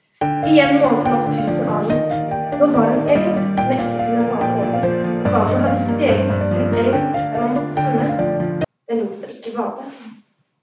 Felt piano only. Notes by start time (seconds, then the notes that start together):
0.22 D3
0.43 D3
0.84 D4
1.06 D3
1.26 D3
1.47 F3
1.68 F3
1.89 D#3
2.11 D#3
2.52 D4
2.73 D#3
2.94 D#3
3.15 G3
3.36 G3
3.57 A#2
3.78 A#2
4.20 A#3
4.41 A#2
4.62 A#2
4.83 F3
5.04 F3
5.25 G2
5.46 G2
5.88 A#3
6.09 G2
6.30 G2
6.51 F3
6.72 F3
6.93 D3
7.14 D3
7.56 D4
7.77 D3
7.98 D3
8.19 F3
8.40 F3
8.61 D#3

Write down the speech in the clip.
Igjen målte han opp 1000 alen. Nå var det en elv som jeg ikke kunne bade over. For vannet hadde steget til en elv der man måtte svømme. Det lot seg ikke vade.